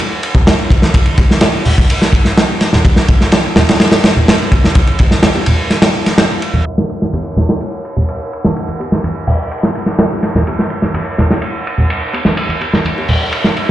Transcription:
0.23 ride
0.35 kick, high bongo, low conga
0.47 snare, ride
0.70 kick, ride
0.82 snare, high bongo, high conga
0.94 kick, ride
1.06 ride, high conga
1.18 kick, ride, high bongo
1.31 snare, high conga
1.41 snare, ride, high conga
1.65 open hi-hat, high bongo, low conga
1.78 kick
1.90 ride
2.01 snare, high bongo
2.13 kick, ride
2.25 snare
2.37 snare, ride
2.49 high bongo
2.61 snare, ride
2.73 snare, high conga, low conga
2.85 kick, ride, high bongo
2.96 snare, high conga
3.08 kick, ride
3.21 snare, high conga
3.32 snare, ride, high bongo, high conga
3.56 snare, ride, low conga
3.69 snare, ride, high bongo
3.80 snare, ride
3.92 snare, ride
4.04 snare, ride
4.17 high bongo, low conga
4.28 snare, ride
4.52 kick, ride, high bongo
4.64 snare, high conga
4.75 kick, ride
4.87 ride, high conga
4.99 kick, ride, high bongo
5.11 snare, high conga
5.23 snare, ride, high conga
5.35 high bongo
5.46 ride, low conga
5.70 snare, ride
5.82 snare, ride, high bongo
6.06 snare, ride
6.18 snare, ride, high bongo
6.42 ride
6.54 high conga, low conga
6.66 ride
6.78 snare, high bongo, high conga
6.89 ride
7.02 snare, high conga
7.13 ride, high bongo, high conga
7.37 snare, ride, low conga
7.49 snare
7.61 ride, high bongo
7.85 ride
7.97 high bongo, low conga
8.08 ride
8.33 ride
8.44 snare, high bongo, high conga
8.56 ride
8.68 ride, high conga
8.80 ride, high bongo
8.92 snare, high conga
9.04 ride, high conga
9.27 open hi-hat, high bongo, low conga
9.51 ride
9.63 snare, high bongo
9.75 ride
9.86 snare
9.99 snare, ride
10.12 high bongo
10.23 snare, ride
10.35 snare, high conga, low conga
10.47 ride, high bongo
10.59 snare, high conga
10.70 ride
10.82 snare, high conga
10.94 ride, high bongo, high conga
11.18 snare, ride, low conga
11.31 snare, high bongo
11.42 ride
11.67 ride
11.78 high bongo, low conga
11.90 ride
12.13 ride, high bongo
12.25 snare, high conga
12.37 ride
12.49 ride, high conga
12.61 ride, high bongo
12.73 snare, high conga
12.85 ride, high conga
12.98 high bongo
13.08 open hi-hat, low conga
13.33 ride
13.44 snare, high bongo
13.57 ride

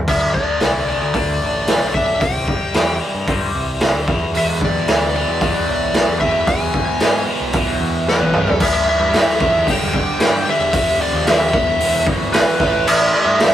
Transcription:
0.08 D2 D3 A3 D4 E5, kick, crash
0.34 A3 D5, kick
0.60 C2 D3 A3 D4 E4, snare, open hi-hat
0.88 D3 A3 D4 D5
1.02 D2
1.14 D3 A3 D4, kick, open hi-hat
1.41 A1 D3
1.67 D3 A3 D4, snare, open hi-hat
1.81 B1
1.88 D5
1.94 D3 A3 D4 E5, kick
2.20 C2 C3 G3 C4 G5, kick, open hi-hat
2.48 G3, kick
2.74 E2 C3 G3 C4 E4, snare, open hi-hat
3.00 C3 G3 C4
3.15 G2
3.27 C3 G3 C4, kick, open hi-hat
3.54 C2 E3
3.80 C3 G3 C4, snare, open hi-hat
3.95 D2
4.07 E2 B2 E3, kick
4.33 E2 B2 E3 E5, open hi-hat
4.61 D5, kick
4.88 D2 E2 B2 E3, snare, open hi-hat
5.15 E2 B2 E3 D5
5.28 E2
5.41 E2 B2 E3, kick, open hi-hat
5.68 B1
5.94 E2 B2 E3, snare, open hi-hat
6.08 E2
6.20 E2 B2 E3 E5, kick
6.45 E2 G#5, kick, open hi-hat
6.49 B2 E3
6.74 kick
7.00 E2 G#2 B2 E3, snare, open hi-hat
7.28 E2 B2 E3
7.40 B1
7.53 E2 B2 E3, kick, open hi-hat
7.80 E2
8.07 E2 B2 E3 B4, snare
8.20 B1, high tom
8.33 E2 B2 E3, mid tom
8.47 floor tom
8.52 A4
8.60 A1 A2 E3 A3 E5, kick, crash
8.87 A2 E3 A3 E5
9.00 G2
9.13 A2 E3 A3, snare, open hi-hat
9.28 snare
9.40 E2 A2 E3 A3, kick
9.67 G1 G2 D3 G3 G5, kick, open hi-hat
9.79 E1
9.93 G2 D3 G3, kick
10.19 G2 D3 G3, snare, open hi-hat
10.47 G2 D3 G3 E5
10.59 E1
10.73 F1 F2 C3 F3, kick, open hi-hat
11.02 F2 C3 F3 D5
11.13 D#2
11.27 F2 C3 F3 E5, snare, open hi-hat
11.53 E1 E2 B2 E3, kick
11.80 E2 B2 E3, open hi-hat
11.94 E1
12.06 E2 B2 E3, kick
12.20 G#1
12.33 E2 B2 E3 B4, snare, open hi-hat
12.59 A1 A2 E3 A3, kick, snare
12.86 A1 A2 E3 A3 E5, crash
13.13 A2 E3 A3 E5
13.25 G2
13.39 A2 E3 A3, snare, open hi-hat

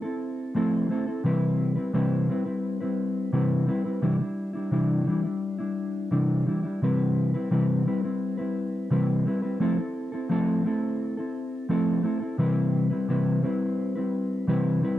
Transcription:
0.02 C4 E4 A4
0.55 F3 A3 C4 E4 A4
0.89 A3 C4 E4 A4
1.06 C4 E4 A4
1.24 C3 E3 G3 C4 E4 B4
1.76 G3 C4 E4 B4
1.93 C3 E3 G3 C4 E4 B4
2.29 G3 C4 E4 B4
2.45 G3 C4 E4 B4
2.80 G3 C4 E4 B4
3.33 C3 E3 G3 C4 E4 B4
3.66 G3 C4 E4 B4
3.84 G3 C4 E4 B4
4.02 C3 E3 G3 D4 E4
4.19 G3 D4 E4
4.53 G3 D4 E4
4.71 C3 E3 G3 D4 E4
5.06 E3 G3 D4 E4
5.23 G3 D4 E4
5.58 G3 D4 E4
6.11 C3 E3 G3 D4 E4
6.46 E3 G3 D4 E4
6.63 G3 D4 E4
6.82 C3 E3 G3 C4 E4 B4
7.34 G3 C4 E4 B4
7.51 C3 E3 G3 C4 E4 B4
7.86 G3 C4 E4 B4
8.03 G3 C4 E4 B4
8.38 G3 C4 E4 B4
8.90 C3 E3 G3 C4 E4 B4
9.25 G3 C4 E4 B4
9.42 G3 C4 E4 B4
9.60 F3 A3 C4 E4 A4
9.77 C4 E4 A4
10.12 C4 E4 A4
10.29 F3 A3 C4 E4 A4
10.64 A3 C4 E4 A4
11.17 C4 E4 A4
11.69 F3 A3 C4 E4 A4
12.03 A3 C4 E4 A4
12.20 C4 E4 A4
12.38 C3 E3 G3 C4 E4 B4
12.90 G3 C4 E4 B4
13.08 C3 E3 G3 C4 E4 B4
13.42 G3 C4 E4 B4
13.96 G3 C4 E4 B4
14.47 C3 E3 G3 C4 E4 B4
14.81 G3 C4 E4 B4

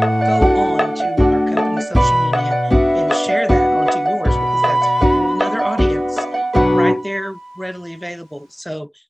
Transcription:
Already playing: A2 F#5
0.02 A4 D5 F#5, bombo rim
0.21 D5 F#5
0.41 A3 D4 F#4 A4 D5 F#5, bombo low
0.79 A4 D5 F#5, bombo rim
1.00 D5 F#5
1.17 A3 D4 F#4 A4 D5 F#5, bombo low
1.57 A4 D5 F#5, bombo rim
1.77 D5 F#5, bombo rim
1.95 B2 B4 D5 F#5 B5, bombo low
2.33 B4 D5 F#5, bombo rim
2.51 D5 F#5
2.70 B3 D4 F#4 B4 D5 E5 F#5, bombo low
3.08 B4 D5 F#5, bombo rim
3.29 D5 F#5
3.49 B3 D4 F#4 B4 D5 F#5, bombo low
3.86 B4 D5 F#5, bombo rim
4.05 D5 F#5, bombo rim
4.24 B2 B4 D5 F#5 B5, bombo low
4.62 B4 D5 F#5, bombo rim
4.82 D5 F#5, bombo rim
5.01 B3 D4 F#4 B4 D5 F#5, bombo low
5.39 B4 D5 F#5, bombo rim
5.59 D5 F#5
5.78 B3 D4 F#4 B4 D5 F#5, bombo rim, bombo low
5.99 bombo rim
6.16 B4 D5 F#5, bombo rim
6.34 D5 F#5
6.53 B2 F#3 D4 F#4 B4 D5 F#5 B5, bombo low

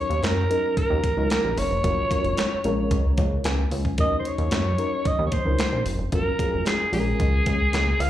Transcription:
Already playing: F#3 C#4 D#4 A#4 C#5
0.10 D#2, closed hi-hat
0.23 F#2 A#4, snare, clap, closed hi-hat, high conga
0.50 F#3 C#4 D#4 A#4, closed hi-hat
0.77 A#4, kick, closed hi-hat
0.90 D#2
1.04 kick, closed hi-hat, muted conga, low conga
1.16 C#2 F#3 C#4 D#4 A#4
1.30 A#4, snare, clap, closed hi-hat, high conga
1.44 A#1, high conga
1.58 F#1 C#5, open hi-hat
1.71 F1
1.84 F#1 F#3 C#4 F4 A#4, kick, closed hi-hat, muted conga
2.10 F#3 C#4 F4 A#4, kick, closed hi-hat, muted conga
2.25 F1, closed hi-hat
2.37 snare, clap, closed hi-hat, high conga
2.64 A#1 G#3 C#4 F4 A#4, closed hi-hat
2.91 C#2, kick, closed hi-hat
3.18 C#2 C#5, kick, closed hi-hat, muted conga, low conga
3.44 C#2 G#5, snare, clap, closed hi-hat, high conga
3.58 high conga
3.71 C#2, open hi-hat
3.85 kick
3.98 D#2 F#3 C#4 D#4 A#4 D#5, kick, closed hi-hat, muted conga
4.19 C5
4.25 C#5, closed hi-hat
4.38 D#2, closed hi-hat
4.51 F#2, snare, clap, closed hi-hat, high conga
4.78 F#3 C#4 D#4 A#4, closed hi-hat
5.05 D#5, kick, closed hi-hat
5.19 D#2
5.26 C#5
5.32 C5, kick, closed hi-hat, muted conga, low conga
5.45 C#2 F#3 C#4 D#4 A#4
5.59 snare, clap, closed hi-hat, high conga
5.72 A#1, high conga
5.86 F#1, open hi-hat
5.99 F1
6.12 F#1 F#3 C#4 F4 A#4, kick, closed hi-hat, muted conga
6.39 F#3 C#4 F4 G#4, kick, closed hi-hat
6.53 F1
6.65 G#4, snare, clap, closed hi-hat, high conga
6.93 A#1 G#3 C#4 F4 G#4, open hi-hat
7.00 A#4
7.20 C#2, kick, closed hi-hat
7.46 C#2, kick, closed hi-hat, muted conga, low conga
7.73 C#2, snare, clap, closed hi-hat, high conga
7.87 high conga
8.00 C#2 F5, open hi-hat

